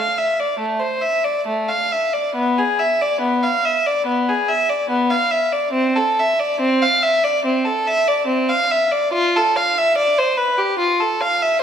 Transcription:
0.00 0.16 F5 medium
0.18 0.38 E5 soft
0.40 0.60 D5 soft
0.59 0.80 A3 soft
0.80 1.01 C5 soft
1.01 1.23 E5 medium
1.24 1.45 D5 soft
1.47 1.67 A3 soft
1.69 1.90 F5 soft
1.92 2.12 E5 soft
2.13 2.35 D5 soft
2.35 2.56 B3 medium
2.58 2.79 G#4 medium
2.79 3.00 E5 soft
3.01 3.21 D5 medium
3.21 3.41 B3 medium
3.44 3.63 F5 medium
3.65 3.85 E5 medium
3.86 4.06 D5 medium
4.06 4.26 B3 medium
4.29 4.49 G#4 soft
4.49 4.69 E5 medium
4.70 4.91 D5 soft
4.90 5.11 B3 medium
5.10 5.32 F5 medium
5.31 5.53 E5 soft
5.53 5.74 D5 soft
5.73 5.95 C4 medium
5.96 6.17 A4 medium
6.19 6.39 E5 medium
6.39 6.60 D5 medium
6.60 6.80 C4 medium
6.82 7.02 F5 medium
7.03 7.23 E5 medium
7.24 7.44 D5 medium
7.45 7.64 C4 medium
7.65 7.85 A4 medium
7.87 8.06 E5 medium
8.08 8.27 D5 medium
8.27 8.47 C4 medium
8.50 8.69 F5 medium
8.71 8.91 E5 medium
8.92 9.13 D5 medium
9.13 9.33 F4 medium
9.36 9.56 A4 medium
9.56 9.76 F5 medium
9.78 9.97 E5 medium
9.98 10.17 D5 medium
10.19 10.38 C5 medium
10.37 10.58 B4 medium
10.58 10.78 G4 medium
10.79 10.98 F4 medium
11.00 11.20 A4 medium
11.21 11.40 F5 medium
11.42 11.61 E5 medium

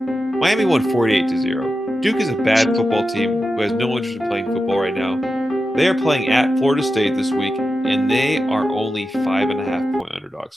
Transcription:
0.07 0.28 C4 medium
0.33 0.54 G4 medium
0.58 0.80 C4 medium
0.84 1.05 G4 medium
1.10 1.53 C4 medium
1.62 1.83 G4 medium
1.87 2.09 C4 medium
2.13 2.34 G4 medium
2.39 2.60 C4 medium
2.65 2.86 A#3 medium
2.90 3.12 F4 medium
3.16 3.38 A#3 medium
3.42 3.63 F4 medium
3.68 4.11 A#3 medium
4.20 4.41 F4 medium
4.46 4.67 A#3 medium
4.71 4.93 G4 medium
4.97 5.18 C4 medium
5.23 5.45 C4 loud
5.50 5.71 G4 medium
5.75 5.97 C4 medium
6.01 6.23 G4 medium
6.27 6.71 C4 medium
6.79 7.01 G4 medium
7.05 7.28 C4 medium
7.32 7.54 G4 medium
7.58 7.80 C4 medium
7.85 8.07 C4 medium
8.10 8.32 G#4 medium
8.36 8.58 C4 medium
8.62 9.06 G#4 medium
9.14 9.37 C4 medium
9.41 9.63 G#4 medium
9.67 9.89 C4 medium
9.94 10.00 G#4 medium

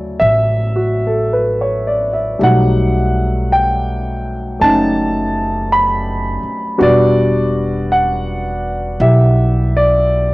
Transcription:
0.00 0.17 D2 medium
0.00 2.42 C#3 soft
0.00 2.41 F#3 medium
0.00 2.37 A3 soft
0.00 2.42 E4 medium
0.00 0.17 D5 medium
0.19 2.37 A1 medium
0.19 1.99 E5 medium
0.76 1.10 F#4 soft
1.07 1.44 A4 soft
1.33 1.83 B4 soft
1.61 2.06 C#5 soft
1.87 2.21 D5 medium
2.13 2.52 E5 soft
2.39 4.57 B1 medium
2.39 6.77 G3 soft
2.39 4.58 A3 soft
2.39 4.62 D#4 soft
2.43 6.82 F#3 soft
2.43 3.55 F#5 medium
3.52 4.58 G5 medium
4.60 6.40 F#1 medium
4.60 6.80 A3 soft
4.60 6.81 C#4 soft
4.60 6.82 D#4 soft
4.60 5.74 A5 medium
5.72 6.59 B5 medium
6.43 muted upright bass stroke soft
6.78 8.96 E1 medium
6.78 10.33 G3 medium
6.78 10.33 B3 soft
6.78 10.33 D4 soft
6.78 10.33 F#4 medium
6.83 7.95 D5 medium
7.92 9.05 F#5 medium
9.00 10.33 B1 medium
9.00 10.33 E4 soft
9.00 10.33 G4 soft
9.00 9.76 E5 medium
9.76 10.33 D5 medium

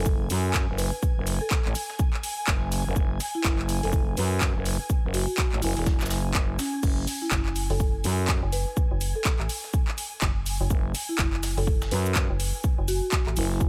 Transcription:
0.00 0.29 F#1 loud
0.00 13.68 G#5 medium
0.06 kick loud
0.06 shaker medium
0.30 0.66 F#2 loud
0.30 open hi-hat loud
0.30 shaker medium
0.54 kick loud
0.54 snare loud
0.54 clap loud
0.54 shaker medium
0.69 0.91 F#1 loud
0.78 0.96 B4 medium
0.78 open hi-hat loud
0.78 shaker medium
1.03 kick loud
1.03 shaker medium
1.17 1.39 F#1 loud
1.27 open hi-hat loud
1.27 shaker medium
1.41 1.90 A4 medium
1.51 kick loud
1.51 snare loud
1.51 clap loud
1.51 shaker medium
1.65 1.74 A1 loud
1.65 clap soft
1.75 open hi-hat loud
1.75 shaker medium
1.90 snare soft
1.99 kick loud
1.99 shaker medium
2.13 clap soft
2.23 open hi-hat loud
2.23 shaker medium
2.47 2.84 F#1 loud
2.47 kick loud
2.47 snare loud
2.47 clap loud
2.47 shaker medium
2.72 open hi-hat loud
2.72 shaker medium
2.86 2.95 F#1 loud
2.96 3.19 F#1 medium
2.96 kick loud
2.96 shaker medium
3.20 snare medium
3.20 open hi-hat loud
3.20 shaker medium
3.35 3.49 E4 medium
3.44 3.81 F#1 loud
3.44 kick loud
3.44 snare loud
3.44 clap loud
3.44 shaker medium
3.59 clap soft
3.69 open hi-hat loud
3.69 shaker medium
3.83 4.16 F#1 loud
3.83 3.97 A4 medium
3.83 open hi-hat medium
3.93 kick loud
3.93 shaker medium
4.17 4.53 F#2 medium
4.17 4.34 B4 loud
4.17 open hi-hat loud
4.17 shaker medium
4.41 kick loud
4.41 snare loud
4.41 clap loud
4.41 shaker medium
4.56 4.78 F#1 loud
4.65 open hi-hat loud
4.65 shaker medium
4.90 kick loud
4.90 shaker medium
5.04 5.26 F#1 loud
5.14 5.23 F#4 medium
5.14 open hi-hat loud
5.14 shaker medium
5.28 5.34 F#4 medium
5.38 kick loud
5.38 snare loud
5.38 clap loud
5.38 shaker medium
5.52 5.61 A1 loud
5.52 clap soft
5.62 5.74 F#1 loud
5.62 5.79 E4 medium
5.62 open hi-hat loud
5.62 shaker medium
5.77 5.99 E1 medium
5.77 snare soft
5.77 open hi-hat medium
5.86 kick loud
5.86 snare loud
5.86 shaker medium
6.01 6.33 F#1 loud
6.01 snare medium
6.01 clap soft
6.01 shaker medium
6.06 snare medium
6.06 shaker medium
6.11 snare loud
6.11 open hi-hat loud
6.11 shaker medium
6.34 6.57 F#1 loud
6.34 kick loud
6.34 snare loud
6.34 clap loud
6.34 shaker medium
6.59 6.68 C#4 medium
6.59 snare loud
6.59 open hi-hat loud
6.59 shaker medium
6.74 6.80 C#4 medium
6.83 7.06 F#1 medium
6.83 kick loud
6.83 crash medium
6.83 shaker medium
7.07 snare soft
7.07 open hi-hat loud
7.07 shaker medium
7.22 7.36 E4 medium
7.31 7.68 F#1 loud
7.31 kick loud
7.31 snare loud
7.31 clap loud
7.31 shaker loud
7.46 clap soft
7.56 open hi-hat loud
7.56 shaker medium
7.70 8.03 F#1 loud
7.70 7.84 A4 medium
7.70 open hi-hat medium
7.80 kick loud
7.80 shaker medium
8.04 8.41 F#2 loud
8.04 open hi-hat loud
8.04 shaker medium
8.28 kick loud
8.28 snare loud
8.28 clap loud
8.28 shaker medium
8.43 8.65 F#1 loud
8.52 8.70 B4 medium
8.52 open hi-hat loud
8.52 shaker medium
8.77 kick loud
8.77 shaker medium
8.91 9.13 F#1 loud
9.01 open hi-hat loud
9.01 shaker medium
9.16 9.64 A4 medium
9.25 kick loud
9.25 snare loud
9.25 clap loud
9.25 shaker medium
9.39 9.48 A1 medium
9.39 clap soft
9.49 open hi-hat loud
9.49 shaker medium
9.64 snare soft
9.74 kick loud
9.74 shaker medium
9.88 clap soft
9.98 open hi-hat loud
9.98 shaker medium
10.22 10.58 F#1 loud
10.22 kick loud
10.22 snare loud
10.22 clap loud
10.22 shaker medium
10.46 open hi-hat loud
10.46 shaker medium
10.61 10.69 F#1 loud
10.70 10.93 F#1 loud
10.70 kick loud
10.70 shaker loud
10.95 snare medium
10.95 open hi-hat loud
10.95 shaker medium
11.09 11.23 E4 medium
11.19 11.55 F#1 loud
11.19 kick loud
11.19 snare loud
11.19 clap loud
11.19 shaker medium
11.33 clap soft
11.43 snare loud
11.43 open hi-hat loud
11.43 shaker medium
11.57 11.90 F#1 loud
11.57 11.71 A4 medium
11.57 open hi-hat medium
11.67 kick loud
11.67 shaker medium
11.82 snare loud
11.82 shaker medium
11.91 12.28 F#2 medium
11.91 12.09 B4 loud
11.91 open hi-hat loud
12.06 shaker medium
12.15 kick loud
12.15 snare loud
12.15 clap loud
12.15 shaker medium
12.30 12.52 F#1 loud
12.40 open hi-hat loud
12.40 shaker medium
12.64 kick loud
12.64 shaker medium
12.78 13.00 F#1 loud
12.88 12.97 F#4 medium
12.88 open hi-hat loud
12.88 shaker medium
13.02 13.09 F#4 medium
13.12 kick loud
13.12 snare loud
13.12 clap loud
13.12 shaker medium
13.27 13.35 A1 loud
13.27 clap soft
13.36 13.68 F#1 loud
13.36 13.54 E4 medium
13.36 open hi-hat loud
13.36 shaker medium
13.51 snare medium
13.61 kick loud
13.61 shaker medium

